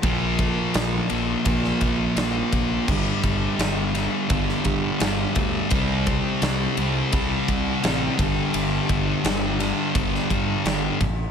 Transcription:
<<
  \new Staff \with { instrumentName = "Distorted electric guitar" } { \clef bass \time 4/4 \key g \minor \tempo 4 = 85 <bes, f bes>4. <bes, f bes>4. <bes, f bes>4 | <g, d g>4. <g, d g>4. <g, d g>4 | <c g c'>4. <c g c'>4. <c g c'>8 <g, d g>8~ | <g, d g>4 <g, d g>4. <g, d g>4 r8 | }
  \new Staff \with { instrumentName = "Distorted electric guitar" } { \clef bass \time 4/4 \key g \minor <bes, f bes>2 <bes, f bes>2 | <g, d g>2 <g, d g>2 | <c g c'>2 <c g c'>4. <g, d g>8~ | <g, d g>4. <g, d g>2 r8 | }
  \new Staff \with { instrumentName = "Fingered electric bass" } { \clef bass \time 4/4 \key g \minor bes,,4 bes,,8 bes,,8 bes,,8 bes,,8 bes,,8 bes,,8 | g,,8 g,,8 g,,4 g,,8 g,8 g,,8 d,8 | c,4 c,8 c,8 c,8 c,8 a,,8 g,,8 | g,,8 g,,8 g,,4 g,,8 g,8 g,,8 a,,8 | }
  \new DrumStaff \with { instrumentName = "Drums" } \drummode { \time 4/4 <bd cymr>8 <bd cymr>8 <cymr sn>8 cymr8 <bd cymr>16 sn16 <bd cymr>8 <cymr sn>8 <bd cymr>8 | <cymc bd>8 <bd cymr>8 <cymr sn>8 <cymr sn>8 <bd cymr>16 sn16 <bd cymr>8 <cymr sn>8 <bd cymr>8 | <bd cymr>8 <bd cymr>8 <cymr sn>8 cymr8 <bd cymr>8 <bd cymr>8 <cymr sn>8 <bd cymr>8 | cymr8 <bd cymr>8 <cymr sn>8 <cymr sn>8 <bd cymr>16 sn16 <bd cymr>8 <cymr sn>8 <bd cymr>8 | }
>>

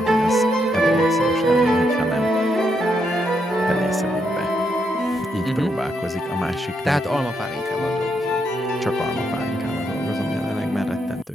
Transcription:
<<
  \new Staff \with { instrumentName = "Violin" } { \time 6/8 \key c \major \tempo 4. = 86 a''8 b''8 c'''8 d'''8 b''8 c'''8 | b''8 a''8 d''8 e''4 g''8 | a''8 f''8 b''8 a''8 d''8 dis''8 | e''4. r4. |
g'2. | f'8 g'8 a'2 | g'4. f'4. | e'2~ e'16 r8. | }
  \new Staff \with { instrumentName = "Violin" } { \time 6/8 \key c \major r8 c''8 c''8 r8 c''8 c''8 | r8 d''8 d''8 r8 c''8 c''8 | d''4. dis''4. | c'''4. b''4 r8 |
e''4 a''8 g''8 f''8 e''8 | d''2 f''8 a''8 | b''8 a''8 g''8 f''8 e''8 f''8 | g''4. r4. | }
  \new Staff \with { instrumentName = "Cello" } { \time 6/8 \key c \major a'8 b'8 c''8 d''8 b'8 c''8 | b'8 a'8 d'8 e'4 g'8 | a'8 f'8 b'8 a'8 d'8 dis'8 | e'4. r4. |
c4. c4. | c4. c4. | b,4. a,4. | g,4. g,4 r8 | }
  \new Staff \with { instrumentName = "Viola" } { \time 6/8 \key c \major a4. e4. | b4. a4. | f4. fis4. | g4. b8 g8 c'8 |
g'8 g'8 g'8 g'8 g'8 g'8 | f'8 f'8 f'8 f'8 f'8 f'8 | g'4. c'4. | c'4. b4 r8 | }
>>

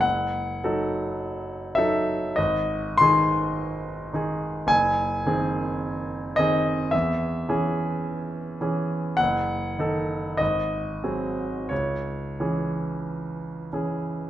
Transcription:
\new Staff \with { instrumentName = "Grand piano" } { \time 4/4 \key cis \minor \tempo 4 = 52 << { fis''4. e''8 dis''8 bis''4. | gis''4. dis''8 e''8 r4. | fis''4 dis''4 cis''4. r8 | } \\ { fis,,8 <fis dis' a'>4 <fis dis' a'>8 gis,,8 <dis dis' gis'>4 <dis dis' gis'>8 | fis,,8 <dis bis gis'>4 <dis bis gis'>8 e,8 <e cis' gis'>4 <e cis' gis'>8 | fis,,8 <dis dis' a'>8 gis,,8 <fis bis gis'>8 cis,8 <e cis' gis'>4 <e cis' gis'>8 | } >> }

